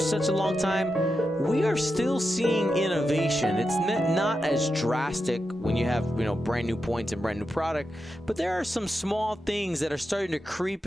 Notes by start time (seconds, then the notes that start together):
Already playing: D#3 E4
0.20 C#5
0.44 F#3 D#5
0.70 E5
0.95 E3 D#4 C#5
1.19 B4
1.44 D#3 A4
1.95 F#3
2.44 E3 D4 B4
2.69 C#5
2.93 D3 D5
3.18 E5
3.43 F#3 F#5
3.69 G#5
3.96 E3 C#4 E5
4.23 D#5
4.49 D#3 C#5
5.07 F#3
5.64 E2 B2 G#3 B3 E4 G#4 E5